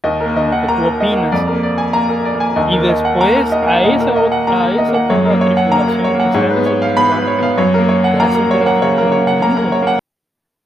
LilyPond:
<<
  \new Staff \with { instrumentName = "Grand piano" } { \time 4/4 \key ees \minor \tempo 4 = 96 << { r4 bes''8 r4. bes''8 r8 | r4 bes''8 r2 r8 | r4 bes''8 r4. ces'''8 r8 | r4 bes''8 r2 r8 | } \\ { ees''16 bes'16 ees''16 ges''8 bes'16 ees''16 ges''16 d''16 bes'16 d''16 aes''8 bes'16 d''16 aes''16 | ees''16 bes'16 ees''16 ges''8 bes'16 ees''16 ges''16 ees''16 bes'16 ees''16 ges''16 bes''16 bes'16 ees''16 ges''16 | des''16 bes'16 des''16 ges''8 bes'16 des''16 ges''16 des''16 ces''16 des''16 f''8 ces''16 des''16 f''16 | des''16 bes'16 des''16 ges''8 bes'16 des''16 ges''16 des''16 bes'16 des''16 ges''16 bes''16 bes'16 des''16 ges''16 | } >> }
  \new Staff \with { instrumentName = "Grand piano" } { \time 4/4 \key ees \minor \tuplet 3/2 { ees,8 bes4 bes4 bes8 f,8 bes4 bes4 bes8 } | \tuplet 3/2 { ees,8 bes4 bes4 bes8 bes,8 bes4 bes4 bes8 } | \tuplet 3/2 { ges,8 bes4 bes4 bes8 aes,8 ces'4 ces'4 ces'8 } | \tuplet 3/2 { ges,8 bes4 bes4 bes8 des8 bes4 bes4 bes8 } | }
>>